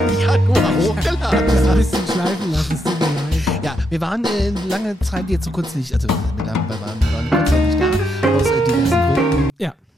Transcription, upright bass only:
0.09 G2
0.55 D#2
1.01 C#2
1.47 C2
7.01 D#2
7.47 D2
7.94 G2
8.39 D#2
8.85 F2
9.16 muted upright bass stroke
9.32 C2

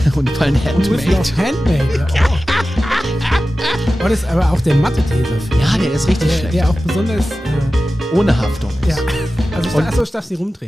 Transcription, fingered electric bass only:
Already playing: C2
0.27 A#1
0.55 D#2
0.82 A1
1.10 A#1
1.53 A#1
1.80 C#2
1.93 D#2
2.48 F2
3.04 A#1
3.32 A#1
3.73 A#1
4.01 C#2
4.14 C2
4.70 A#1
4.98 D#2
5.25 A1
5.52 A#1
5.94 A#1
6.21 C#2
6.35 D#2
6.90 F2
7.45 A#1
7.74 A#1
8.16 A#1
8.43 C#2
8.57 C2
9.12 A#1
9.39 F1
9.55 G1
9.68 G#1
9.82 A1
9.94 A#1

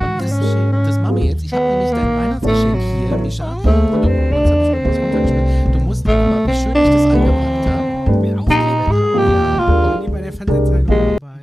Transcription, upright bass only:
0.01 G#2
1.21 D#2
2.03 A#1
2.42 A1
3.64 D2
3.90 muted upright bass stroke
4.03 F2
4.17 D2
4.31 C2
4.45 E2
4.85 D2
5.24 C2
5.66 B1
6.05 A1
6.32 muted upright bass stroke
6.45 B1
6.85 C2
7.26 D2
7.66 E2
7.93 muted upright bass stroke
8.06 G2
8.47 A#2
8.87 G#2
9.27 F2
9.41 D#2
9.54 A#1
9.67 D#2
9.94 muted upright bass stroke
10.07 D2
10.34 muted upright bass stroke
10.47 C2
10.88 A#1
11.14 muted upright bass stroke

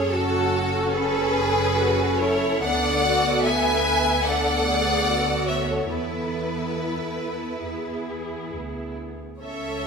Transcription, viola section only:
0.11 C#4 A4
2.64 B3 A4
4.26 B3 A4
5.91 B3 A4
7.65 B3 G#4
9.42 C#4 A4

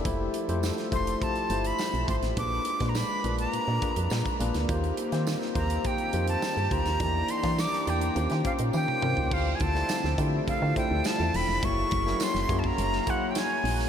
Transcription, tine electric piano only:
0.05 A3 E4 F4 G4 C5
0.48 A3 E4 F4 G4 C5
0.92 A3 E4 F4 G4 C5
1.50 A3 E4 F4 G4 C5
2.08 A3 E4 F4 G4 C5
2.37 A#3 D4 F4 G#4 B4
2.81 A#3 D4 F4 G#4 B4
3.24 A#3 D4 F4 G#4 B4
3.82 A#3 D4 F4 G#4 B4
4.39 A#3 D4 F4 G#4 B4
4.69 A#3 D#4 F4 G4 C5
5.12 A#3 D#4 F4 G4 C5
5.55 A#3 D#4 F4 G4 C5
6.13 A#3 D#4 F4 G4 C5
6.70 A#3 D#4 F4 G4 C5
6.99 A#3 D4 E4 G4 D5
7.43 A#3 D4 E4 G4 D5
7.86 A#3 D4 E4 G4 D5
8.15 A#3 C#4 F4 G4 C5
8.44 A#3 C#4 F4 G4 C5
9.02 A#3 C#4 F4 G4 C5
9.31 A3 D4 E4 F4 C5
9.74 A3 D4 E4 F4 C5
10.18 A3 D4 E4 F4 G4
10.76 A3 D4 E4 F4 C5
11.62 A#3 E4 F#4 G#4 C#5
12.06 A#3 E4 F#4 G#4 C#5
12.49 A#3 E4 F#4 G#4 C#5
13.07 A#3 E4 F#4 G#4 C#5

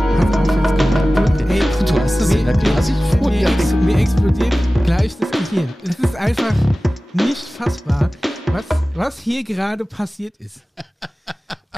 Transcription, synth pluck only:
0.10 G#3
0.22 G#3
0.34 D#3
0.45 D#4
0.57 D#4
0.69 G#3
0.80 G#3
0.92 D#3
1.03 D#4
1.15 D#4

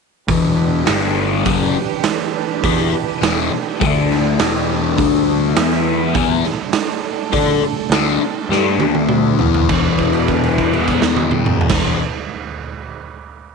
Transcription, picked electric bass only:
0.28 E1
0.89 G1
1.45 F#1
2.63 E2
2.92 muted picked electric bass stroke
3.22 E1
3.52 muted picked electric bass stroke
3.81 D2
4.40 E1
4.98 D2
5.57 E2
6.15 E2
7.33 D3
7.61 muted picked electric bass stroke
7.90 D2
8.20 muted picked electric bass stroke
8.49 G2
8.78 D2
9.39 E2
9.69 E1
11.70 E1

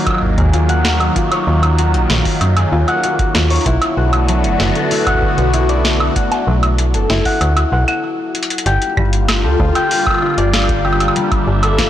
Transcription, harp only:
Already playing: F#3 F#4 C#5
0.38 G#4
0.54 F4
0.69 F#5
0.85 F#4
1.00 F#4
1.16 F4
1.32 C#5
1.47 F4
1.79 F#4
2.10 F#3
2.57 G#4
2.72 F4
2.88 F#5
3.04 F#4
3.19 F#4
3.35 F4
3.50 C#5
3.66 E4
3.97 F#4
4.29 F#3
4.75 A4
4.91 E4
5.07 F#5
5.22 F#4
5.38 F#4
5.54 E4
5.69 D5
5.85 E4
6.16 F#4
6.47 F#3
6.94 A4
7.10 E4
7.25 F#5
7.41 F#4
7.57 F#4
7.72 F#5
7.88 F#5
8.66 G4
8.97 G3
9.44 A4
9.60 F4
9.75 G5
9.91 G4
10.07 G4
10.22 F4
10.38 D5
10.54 F4
10.85 G4
11.16 G3
11.63 A4
11.79 F4

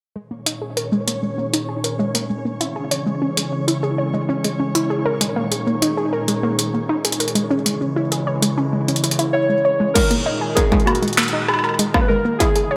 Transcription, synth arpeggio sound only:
0.16 G#3
0.31 A#3
0.46 D#4
0.62 G#4
0.77 A#4
0.92 G#3
1.07 A#3
1.23 G#3
1.38 A#3
1.53 D#4
1.69 G#4
1.84 A#4
1.99 G#3
2.15 A#3
2.30 G#3
2.45 A#3
2.61 E4
2.76 G#4
2.91 C#5
3.06 G#3
3.22 C#4
3.37 G#3
3.52 C#4
3.68 E4
3.83 G#4
3.98 C#5
4.14 G#3
4.29 C#4
4.44 G#3
4.60 C#4
4.75 E4
4.90 G#4
5.06 A#4
5.21 G#3
5.36 A#3
5.51 G#3
5.67 A#3
5.82 D#4
5.97 G#4
6.13 A#4
6.28 G#3
6.43 A#3
6.59 G#3
6.74 A#3
6.89 D#4
7.05 G#4
7.20 A#4
7.35 G#3
7.50 C#4
7.66 G#3
7.81 C#4
7.96 E4
8.12 G#4
8.27 C#5
8.42 G#3
8.58 C#4
8.73 G#3
8.88 C#4
9.04 E4
9.19 E4
9.34 E4
9.49 G#3
9.65 C#5
9.80 G#3
9.95 G#3
10.11 A#3
10.26 D#4
10.41 G#4
10.57 A#4
10.72 G#3
10.87 A#3
11.02 G#3
11.18 A#3
11.33 D#4
11.48 G#4
11.64 A#4
11.79 G#3
11.94 A#3
12.10 G#3
12.25 A#3
12.40 E4
12.56 G#4
12.71 C#5

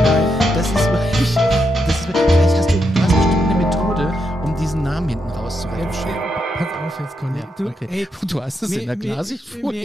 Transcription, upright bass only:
0.04 F1
0.41 G1
0.77 A1
1.13 A#1
1.50 C2
1.89 D2
2.28 E2
2.69 F#2
3.10 F1

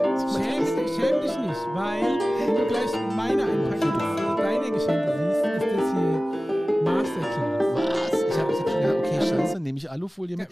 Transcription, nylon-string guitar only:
0.04 C3 E4 G4
0.41 E4
0.57 E3 A4
0.77 B4
1.02 C5
1.12 C3 D5
1.28 B2 E5
1.48 A#2
1.67 F4
1.85 D4
2.02 A#3 F4
2.20 G4
2.40 D4
2.48 A4
2.56 C#3 A#4
2.74 A#2 C#5
2.93 A2 A#4
3.10 A4
3.29 G4
3.46 E3 A4
3.83 E4
4.00 E3
4.37 A3 D4 A4 D5
4.54 D5
4.72 A4
4.88 D4 E5
5.07 D5
5.43 A3
5.61 A#3 A4
5.78 C3 G4
5.96 A4
6.14 B4
6.33 E3 A4
6.49 G4
6.68 G#4
6.86 C3 A4
7.04 B2 B4
7.22 A#2 A#4
7.41 D4
7.60 G4
7.77 F3 E4
7.94 F4
8.13 A4
8.30 A#2 G4
8.49 A#4
8.66 F3 A3 A4
8.84 G4
9.03 F4
9.21 A3 E4
9.39 F4

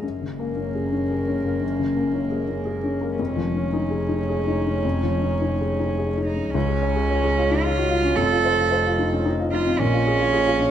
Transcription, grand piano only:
0.03 F#2
0.21 C#3
0.39 A#3
0.57 C#4
0.75 G#4
0.92 C#4
1.10 G#4
1.28 C#4
1.44 A#3
1.61 F#2
1.79 C#3
1.96 A#3
2.14 C#4
2.31 G#4
2.48 C#4
2.65 G#4
2.84 C#4
3.01 A#3
3.19 F2
3.36 F3
3.55 C#4
3.73 D#4
3.90 G#4
4.09 D#4
4.29 G#4
4.47 D#4
4.66 C#4
4.84 F2
5.03 F3
5.22 C#4
5.41 D#4
5.61 G#4
5.80 D#4
5.98 G#4
6.17 D#4
6.36 C#4
6.54 C#2
6.68 G#4
6.82 C#5
6.95 G#4
7.10 C#5
7.24 G#4
7.38 F4
7.51 D#4
7.64 F4
7.78 F#4
7.90 F4
8.05 C#4
8.18 F2
8.32 F4
8.45 C5
8.59 F4
8.72 C5
8.86 F4
8.99 D#4
9.13 C#4
9.25 D#4
9.39 F4
9.52 D#4
9.66 C4
9.79 A#2
9.93 F4
10.07 G#4
10.19 F4
10.33 G#4
10.47 F4
10.60 C#4

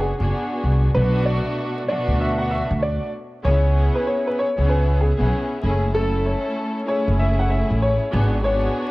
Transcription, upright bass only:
Already playing: F#1
0.20 F#1
0.64 C2
0.95 B1
2.08 D2
2.71 D2
3.45 C#2
4.58 C#2
5.20 B1
5.64 F#1
7.08 F#1
7.70 A1
8.13 G#1

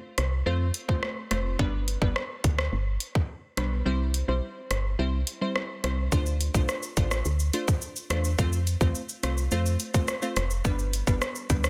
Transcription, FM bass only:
0.18 C2
0.46 F2
1.31 F1
1.59 G1
2.02 G1
2.44 D2
2.72 G1
3.57 B1
3.86 C2
4.28 B1
4.71 G1
4.99 C2
5.84 C2
6.12 D2
6.55 C2
6.97 A1
7.25 D2
8.10 E2
8.39 F2
8.81 E2
9.23 C2
9.52 F2
10.37 F1
10.65 G1
11.07 G1
11.50 D2

